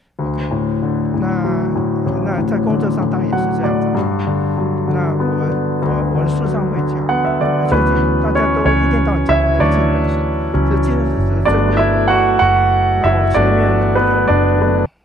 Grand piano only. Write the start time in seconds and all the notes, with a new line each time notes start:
0.19 D2
0.51 A2
0.82 D3
1.14 A2
1.44 F#3
1.75 A2
2.06 A1
2.38 A2
2.69 D3
3.01 A2
3.33 F#3 F#5
3.63 A2 D5
3.95 G2
4.27 D3
4.58 F#3
4.88 D3
5.20 B3
5.50 D3
5.82 D2
6.15 D3
6.45 F#3
6.77 D3
7.09 B3 F#5
7.25 E5
7.41 D3 D5
7.71 E3 F#3 B3 C#4 B4
8.35 C#4 C#5
8.64 E3 F#3 C#4 C#5
9.29 E4 E5
9.58 E3 F#3 D4 C#5 D5
10.54 E3 F#3 C#4
11.45 F#3 A3 B3 D4 D5
11.77 E4 E5
12.08 F#4 F#5
12.39 F#4 F#5
13.04 E4 E5
13.34 F#3 A3 B3 D4 D5
13.95 B3 B4
14.28 D4 D5
14.61 F#3 A3 B3